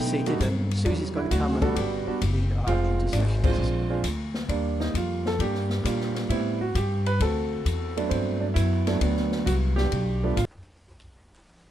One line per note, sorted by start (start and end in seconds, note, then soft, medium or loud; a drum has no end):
0.00 0.39 B2 medium
0.00 0.68 D#3 medium
0.00 0.68 F#3 medium
0.00 0.23 A3 medium
0.00 0.36 B3 medium
0.00 0.23 D#4 medium
0.00 0.23 G5 medium
0.26 0.39 G3 medium
0.26 0.40 A3 medium
0.26 0.39 D#4 medium
0.26 0.39 F#4 medium
0.26 ride soft
0.40 0.84 G2 loud
0.40 kick soft
0.40 hi-hat pedal medium
0.40 ride medium
0.71 ride soft
0.85 1.30 E2 medium
0.85 1.73 F#3 medium
0.85 1.61 G3 medium
0.85 0.92 D4 medium
0.85 kick soft
0.85 ride medium
1.16 1.31 E4 medium
1.31 1.75 D2 loud
1.31 1.55 F#4 medium
1.31 kick soft
1.31 hi-hat pedal medium
1.31 ride medium
1.52 1.61 G#4 medium
1.62 2.04 G3 medium
1.62 1.76 B3 medium
1.62 1.75 D4 medium
1.62 2.05 F#4 medium
1.62 1.77 A4 loud
1.62 kick medium
1.62 ride soft
1.76 2.05 G1 medium
1.76 2.06 B3 medium
1.76 2.06 D4 medium
1.76 2.48 G4 medium
1.76 kick soft
1.76 ride medium
2.07 2.20 G3 medium
2.07 2.20 B3 medium
2.07 2.20 D4 medium
2.07 2.20 F#4 medium
2.07 muted upright bass stroke soft
2.21 2.66 F#1 loud
2.21 kick soft
2.21 hi-hat pedal medium
2.21 ride medium
2.67 3.11 F1 medium
2.67 3.42 G#3 medium
2.67 3.42 C4 medium
2.67 3.14 F4 loud
2.67 kick soft
2.67 ride medium
3.12 3.57 G#1 loud
3.12 3.20 D4 medium
3.12 kick soft
3.12 hi-hat pedal medium
3.12 ride medium
3.44 4.31 F3 medium
3.44 3.86 G#3 medium
3.44 3.88 C4 loud
3.44 3.86 D4 medium
3.44 3.86 F4 medium
3.44 kick medium
3.44 crash medium
3.58 4.02 A#1 loud
3.90 4.02 G#3 medium
3.90 4.02 C4 medium
3.90 4.02 D4 medium
3.90 4.03 F4 medium
4.03 4.47 D2 medium
4.03 kick soft
4.03 hi-hat pedal medium
4.03 ride medium
4.34 snare medium
4.49 4.93 D#2 medium
4.49 5.36 G3 medium
4.49 5.36 A#3 medium
4.49 4.81 D4 medium
4.49 kick soft
4.49 ride medium
4.80 4.93 D#4 medium
4.80 snare medium
4.94 5.38 F2 medium
4.94 5.27 F4 medium
4.94 kick soft
4.94 hi-hat pedal medium
4.94 ride medium
5.26 5.41 A4 loud
5.26 snare medium
5.39 5.83 G2 medium
5.39 5.84 A#3 medium
5.39 5.84 D4 medium
5.39 6.12 G4 medium
5.39 kick soft
5.39 ride medium
5.55 snare soft
5.70 snare medium
5.84 6.28 A#2 medium
5.84 6.29 G3 medium
5.84 6.30 A#3 medium
5.84 6.30 D4 medium
5.84 6.30 F4 medium
5.84 kick soft
5.84 hi-hat pedal medium
5.84 ride medium
6.00 snare soft
6.15 snare soft
6.15 ride soft
6.29 6.73 A2 medium
6.29 6.58 G3 medium
6.29 6.58 B3 medium
6.29 7.17 C4 medium
6.29 6.58 E4 loud
6.29 kick soft
6.29 ride medium
6.61 6.74 F#4 medium
6.75 7.19 G2 loud
6.75 7.07 G4 medium
6.75 kick soft
6.75 hi-hat pedal medium
6.75 ride medium
7.06 7.21 B4 loud
7.06 ride medium
7.20 7.64 D2 medium
7.20 8.08 C4 medium
7.20 8.08 F#4 medium
7.20 7.93 A4 loud
7.20 kick soft
7.20 ride medium
7.65 8.09 E2 medium
7.65 kick soft
7.65 hi-hat pedal medium
7.65 ride medium
7.97 8.11 F#3 medium
7.97 8.53 A3 medium
7.97 8.54 B3 medium
7.97 8.39 D4 medium
7.97 ride medium
8.10 8.55 G2 medium
8.10 8.86 F#3 medium
8.10 8.42 C4 medium
8.10 kick soft
8.10 ride medium
8.40 8.45 D4 medium
8.54 9.00 F#2 loud
8.54 8.86 B3 medium
8.54 8.97 E4 loud
8.54 kick soft
8.54 hi-hat pedal medium
8.54 ride medium
8.87 9.00 F#3 medium
8.87 9.00 A3 medium
8.87 9.00 B3 medium
8.87 9.00 D4 medium
8.87 snare soft
8.87 ride medium
9.01 9.45 D2 medium
9.01 9.89 F#3 medium
9.01 9.89 B3 medium
9.01 9.44 D4 medium
9.01 kick soft
9.01 ride medium
9.17 snare soft
9.32 snare medium
9.46 9.90 C2 medium
9.46 9.53 F#4 loud
9.46 kick soft
9.46 hi-hat pedal medium
9.46 ride medium
9.76 10.23 D4 medium
9.76 10.32 G4 loud
9.76 snare medium
9.91 10.35 B1 loud
9.91 kick soft
9.91 ride medium
10.23 10.36 F3 medium
10.23 10.36 A3 medium
10.23 10.36 B3 medium
10.23 10.36 D4 medium
10.37 10.45 A1 medium
10.37 10.45 F4 loud
10.37 kick soft
10.37 hi-hat pedal medium
10.37 ride medium